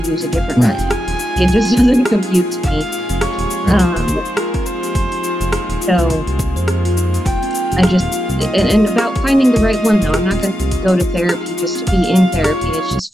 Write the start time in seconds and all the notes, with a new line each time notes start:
Already playing: C3 F3 G#3 F4 G#4
0.04 F4, cabasa
0.21 C4, open hi-hat, cabasa
0.33 F1 F5, kick, open hi-hat, cabasa
0.50 G4, open hi-hat
0.62 G5, cabasa
0.78 F1 D#4, open hi-hat, cabasa
0.90 F4 G#5, cross-stick, open hi-hat, cabasa
1.07 D#1, open hi-hat
1.19 D#4, cabasa
1.36 C2, open hi-hat, cabasa
1.48 F4, kick, open hi-hat, cabasa
1.65 A#3 C4, open hi-hat
1.77 kick, cabasa
1.94 G4, cabasa
2.05 cross-stick, open hi-hat, cabasa
2.23 D#4, open hi-hat
2.35 F4, cabasa
2.51 open hi-hat, cabasa
2.63 F1 D#4 F5, kick, open hi-hat, cabasa
2.81 open hi-hat
2.92 F4, cabasa
3.09 F1 C4, open hi-hat, cabasa
3.21 C#5, cross-stick, open hi-hat, cabasa
3.38 D#1 G4, open hi-hat
3.51 cabasa
3.67 C2 D#4, cabasa
3.79 F4 C5, open hi-hat, cabasa
3.96 D#1, open hi-hat
4.08 D#4, kick, cabasa
4.25 cabasa
4.37 F4 A#4, cross-stick, open hi-hat, cabasa
4.54 C4, kick, open hi-hat
4.66 C5, cabasa
4.83 G4, open hi-hat, cabasa
4.95 F1, kick, open hi-hat, cabasa
5.12 D#4, open hi-hat
5.23 F4, cabasa
5.40 F1, open hi-hat, cabasa
5.52 D#4, cross-stick, open hi-hat, cabasa
5.69 D#1, open hi-hat
5.81 F4, cabasa
5.98 C2 C4, open hi-hat, cabasa
6.10 kick, open hi-hat, cabasa
6.27 C2 G4, open hi-hat
6.39 kick, cabasa
6.55 F2 C5, cabasa
6.68 C4, cross-stick, open hi-hat, cabasa
6.85 F4, open hi-hat
6.97 D#4, cabasa
7.14 open hi-hat, cabasa
7.25 F1 F4 G5, kick, open hi-hat, cabasa
7.43 C4, open hi-hat
7.49 F5
7.55 cabasa
7.71 F1 G4, open hi-hat, cabasa
7.83 F5, cross-stick, open hi-hat, cabasa
8.00 D#1 D#4, open hi-hat
8.12 F4, cabasa
8.29 C2, cabasa
8.41 D#4 D#5, open hi-hat, cabasa
8.57 D#1, open hi-hat
8.69 F4, kick, cabasa
8.86 C4, cabasa
8.98 C#5, cross-stick, open hi-hat, cabasa
9.15 G4, kick, open hi-hat
9.27 D#5, cabasa
9.44 D#4, open hi-hat, cabasa
9.56 F1 F4, kick, open hi-hat, cabasa
9.73 open hi-hat
9.85 D#4, cabasa
10.02 F1, open hi-hat, cabasa
10.14 F4, cross-stick, open hi-hat, cabasa
10.31 D#1 C4, open hi-hat
10.43 cabasa
10.59 C2 G4, open hi-hat, cabasa
10.71 kick, open hi-hat, cabasa
10.88 D#4, open hi-hat
11.00 F4, kick, cabasa
11.17 cabasa
11.29 D#4, cross-stick, open hi-hat, cabasa
11.46 open hi-hat
11.58 F4, cabasa
11.75 C4, open hi-hat, cabasa
11.87 F1 F5, kick, open hi-hat, cabasa
12.04 G4, open hi-hat
12.16 cabasa
12.32 F1 D#4, open hi-hat, cabasa
12.44 F4 C#5, cross-stick, open hi-hat, cabasa
12.61 D#1, open hi-hat
12.73 D#4, cabasa
12.91 C2, cabasa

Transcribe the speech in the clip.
use a different Right. vacuum. It just doesn't compute to me. Right. Um, so I just and, and about finding the right one though. I'm not going to go to therapy just to be in therapy. It's just